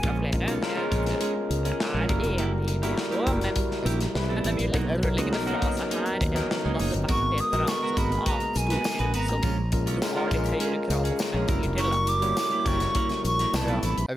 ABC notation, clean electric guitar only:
X:1
M:4/4
L:1/16
Q:1/4=102
K:F#
V:1 name="Clean electric guitar"
[G,CE] z2 [G,CE] z [G,CE] [G,CE] z [G,CG] z2 [G,CG] z [G,CG] [A,=EA] z | [A,=E=G] z2 [A,EG] z [A,EG] [A,EG] z3 [A,EG] z2 [B,E=A] [B,EA] z | [A,DF] z2 [A,DF] z [A,DF] [A,DF] z [A,DG] z2 [A,DG] z [A,DG] [A,DG] z | [B,FA] z2 [B,FA] z [B,FA] [B,FA] z [B,FB] z2 [B,FB] z [B,FB] [B,FB] z |
[G,CE] z2 [G,CE] z [G,CE] [G,CE] z [G,CG] z2 [G,CG] z [G,CG] [A,=EA] z | [A,=E=G] z2 [A,EG] z [A,EG] [A,EG] z [A,EA] z2 [A,EA] z [B,E=A] [B,EA] z |]